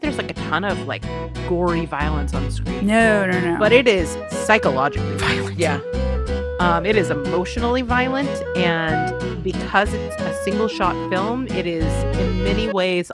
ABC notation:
X:1
M:3/4
L:1/8
Q:"Swing" 1/4=184
K:E
V:1 name="Clarinet"
z6 | z6 | z6 | z6 |
z d c B2 G | A =G2 z A B | =c A B2 =d c | B4 z2 |
z d c B2 d | f B2 z3 | z d c2 B E- | E4 z2 |
z G (3B A B- B c |]
V:2 name="Violin"
z6 | z6 | z6 | z6 |
z6 | z6 | z6 | z6 |
z6 | z6 | z6 | z6 |
C2 D4 |]
V:3 name="Steel-string acoustic guitar"
[C,E,A,CF] z [C,E,A,CF] z [C,E,A,CF] z | [B,,E,A,EF] z [B,,E,A,EF] z [B,,E,A,EF] z | [C,F,B,CF] z [C,F,B,CF] z [C,F,B,CF] z | [B,,E,A,EF] z [B,,E,A,EF] z [B,,E,A,EF] z |
[E,B,DG] z [E,B,DG] z [E,B,DG] z | [=D,=F,B,=D=G] z [D,F,B,DG] z [D,F,B,DG] z | [=C,=G,B,E=G] z [C,G,B,EG] z [C,G,B,EG] z | [B,,F,A,DF] z [B,,F,A,DF] z [B,,F,A,DF] z |
[E,B,DG] z [E,B,DG] z [E,B,DG] z | [B,,F,A,DF] z [B,,F,A,DF] z [B,,F,A,DF] z | [E,B,DG] z [E,B,DG] z [E,B,DG] z | [E,B,DG] z [E,B,DG] z [E,B,DG] z |
[D,F,B,DG] z [D,F,B,DG] z [D,F,B,DG] z |]
V:4 name="Steel-string acoustic guitar"
[F,CEA] z [F,CEA] z [F,CEA] z | [B,,E,A,EFB] z [B,,E,A,EFB] z [B,,E,A,EFB] z | [C,F,B,FG] z [C,F,B,FG] z [C,F,B,FG] z | [B,,E,A,EFB] z [B,,E,A,EFB] z [B,,E,A,EFB] z |
[E,G,B,DG] z [E,G,B,DG] z [E,G,B,DG] z | [=D,=F,B,=D=G] z [D,F,B,DG] z [D,F,B,DG] z | [=C,=G,B,E=G] z [C,G,B,EG] z [C,G,B,EG] z | [B,,D,F,B,DA] z [B,,D,F,B,DA] z [B,,D,F,B,DA] z |
[E,G,B,DG] z [E,G,B,DG] z [E,G,B,DG] z | [B,,D,F,B,DA] z [B,,D,F,B,DA] z [B,,D,F,B,DA] z | [E,G,B,DG] z [E,G,B,DG] z [E,G,B,DG] z | [E,G,B,DG] z [E,G,B,DG] z [E,G,B,DG] z |
[D,F,B,DG] z [D,F,B,DG] z [D,F,B,DG] z |]
V:5 name="Upright bass" clef=bass
F,,,2 G,,,2 A,,,2 | B,,,6 | C,,2 G,,,2 A,,,2 | B,,,6 |
E,,6 | =G,,6 | =C,,2 =D,,2 C,,2 | B,,,2 C,,2 D,,2 |
E,,6 | B,,,6 | E,,6 | B,,,6 |
G,,,6 |]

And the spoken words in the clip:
there's like a ton of like gory violence on screen, no, no, no. but it is psychologically violent. Yeah. Um, it is emotionally violent, and because it's a single shot film, it is in many ways